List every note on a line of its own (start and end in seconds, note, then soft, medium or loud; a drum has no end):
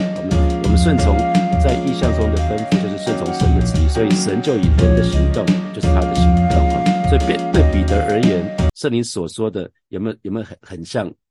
0.00 0.26 D#5 medium
0.16 closed hi-hat soft
0.29 0.95 F3 medium
0.29 0.95 G#3 medium
0.29 0.95 A#3 medium
0.29 0.95 C#4 loud
0.29 1.98 F5 loud
0.29 kick medium
0.29 closed hi-hat medium
0.29 sleigh bells medium
0.50 closed hi-hat medium
0.64 0.92 F2 medium
0.64 kick medium
0.64 closed hi-hat loud
0.64 sleigh bells medium
0.85 closed hi-hat soft
0.98 1.63 F3 medium
0.98 1.63 G#3 medium
0.98 1.63 A#3 medium
0.98 1.63 C#4 loud
0.98 kick loud
0.98 closed hi-hat medium
0.98 sleigh bells medium
1.19 closed hi-hat medium
1.34 snare loud
1.34 closed hi-hat medium
1.34 sleigh bells soft
1.52 kick medium
1.52 closed hi-hat soft
1.68 2.00 F3 medium
1.68 2.00 G#3 medium
1.68 2.00 A#3 medium
1.68 2.01 C#4 medium
1.68 closed hi-hat medium
1.68 sleigh bells medium
1.87 closed hi-hat medium
2.01 2.45 D#2 loud
2.01 2.83 D#3 medium
2.01 2.83 F#3 medium
2.01 2.83 A#3 medium
2.01 2.84 C#4 loud
2.01 2.33 D#5 loud
2.01 closed hi-hat medium
2.01 sleigh bells medium
2.21 closed hi-hat soft
2.37 2.69 F5 medium
2.37 closed hi-hat medium
2.37 sleigh bells medium
2.58 closed hi-hat medium
2.71 3.23 D#5 medium
2.71 snare loud
2.71 closed hi-hat medium
2.71 sleigh bells soft
3.06 3.87 D#3 loud
3.06 3.87 F#3 medium
3.06 3.88 A#3 medium
3.06 3.88 C#4 loud
3.06 closed hi-hat medium
3.06 sleigh bells medium
3.26 3.57 F#5 medium
3.26 closed hi-hat medium
3.40 3.68 A#1 loud
3.40 kick medium
3.40 closed hi-hat loud
3.40 sleigh bells medium
3.61 closed hi-hat soft
3.74 kick loud
3.74 closed hi-hat medium
3.74 sleigh bells medium
3.95 4.73 D#3 medium
3.95 4.73 F#3 medium
3.95 4.73 A#3 medium
3.95 4.73 C#4 loud
3.95 closed hi-hat medium
4.10 snare loud
4.10 closed hi-hat medium
4.10 sleigh bells soft
4.29 closed hi-hat soft
4.45 closed hi-hat medium
4.45 sleigh bells medium
4.63 4.75 A1 loud
4.63 kick loud
4.63 closed hi-hat medium
4.77 5.06 A#1 loud
4.77 5.59 F3 loud
4.77 5.59 G#3 medium
4.77 5.59 A#3 medium
4.77 5.59 C#4 loud
4.77 5.10 C#5 loud
4.77 kick loud
4.77 closed hi-hat medium
4.77 sleigh bells medium
4.97 closed hi-hat soft
5.12 5.28 C#2 medium
5.12 5.78 D#5 medium
5.12 closed hi-hat medium
5.12 sleigh bells medium
5.34 closed hi-hat medium
5.47 snare loud
5.47 closed hi-hat medium
5.47 sleigh bells soft
5.82 6.47 F3 medium
5.82 6.47 G#3 medium
5.82 6.47 A#3 medium
5.82 6.47 C#4 loud
5.82 7.51 F5 loud
5.82 kick medium
5.82 closed hi-hat medium
5.82 sleigh bells medium
6.02 closed hi-hat medium
6.16 6.44 F2 loud
6.16 kick loud
6.16 closed hi-hat loud
6.16 sleigh bells medium
6.37 closed hi-hat soft
6.49 7.14 F3 medium
6.49 7.15 G#3 medium
6.49 7.15 A#3 medium
6.49 7.15 C#4 loud
6.49 kick loud
6.49 closed hi-hat medium
6.49 sleigh bells medium
6.70 closed hi-hat medium
6.86 snare loud
6.86 closed hi-hat medium
6.86 sleigh bells soft
7.04 kick medium
7.04 closed hi-hat soft
7.19 7.52 F3 medium
7.19 7.52 G#3 medium
7.19 7.52 A#3 medium
7.19 7.52 C#4 loud
7.19 closed hi-hat medium
7.19 sleigh bells medium
7.39 closed hi-hat medium
7.54 7.97 D#2 loud
7.54 8.35 D#3 medium
7.54 8.35 F#3 medium
7.54 8.35 A#3 medium
7.54 8.36 C#4 loud
7.54 7.86 D#5 loud
7.54 kick loud
7.54 closed hi-hat medium
7.54 sleigh bells medium
7.73 closed hi-hat soft
7.88 8.20 F5 medium
7.88 closed hi-hat medium
7.88 sleigh bells medium
8.10 closed hi-hat medium
8.23 8.70 D#5 medium
8.23 snare loud
8.23 closed hi-hat medium
8.23 sleigh bells soft
8.58 8.70 D#3 medium
8.58 8.70 F#3 medium
8.58 8.70 A#3 medium
8.58 8.70 C#4 loud
8.58 kick medium
8.58 closed hi-hat medium
8.58 sleigh bells medium